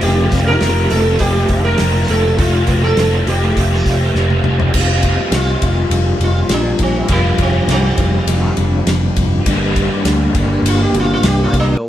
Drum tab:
CC |----------------|----------------|x---------------|----------------|
RD |----------------|----------------|--x-x-x-x-x-x-x-|x-x-x-x-x-x-x-x-|
HH |o-o-o-o-o-o-o-o-|o-o-o-o-o-o-----|----------------|----------------|
SD |----o-------o---|----o-------o---|----o-------o---|----o-------o---|
T1 |----------------|-------------o--|----------------|----------------|
T2 |----------------|--------------o-|----------------|----------------|
FT |----------------|---------------o|----------------|----------------|
BD |--o-----o-o-----|o-o-----o-o-----|o-o---o-------o-|o-o---o-------o-|

CC |----------------|
RD |x-x-x-x-x-x-x-x-|
HH |----------------|
SD |----o-------o---|
T1 |----------------|
T2 |----------------|
FT |----------------|
BD |o-o---o-------o-|